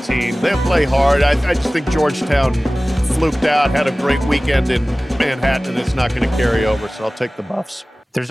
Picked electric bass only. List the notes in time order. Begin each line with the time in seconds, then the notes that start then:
0.09 F#3
0.43 F#3
0.65 A3
0.87 B2
0.98 F#3
1.20 B2
1.32 B2
1.65 B3
1.87 F#3
2.21 F#3
2.43 A3
2.65 B2
2.76 F#3
2.98 B2
3.10 B2
3.42 B3
3.65 F#3
3.99 F#3
4.21 A3
4.43 B2
4.54 F#3
4.76 B2
4.88 B2
5.20 B3
5.43 F#3
5.76 F#3
5.99 A2
6.09 B2
6.21 E3
6.32 F#3
6.43 B2
6.54 B2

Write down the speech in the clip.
team. They play hard. I, I just think Georgetown fluked out, had a great weekend in Manhattan, and it's not going to carry over. So I'll take the Buffs. There's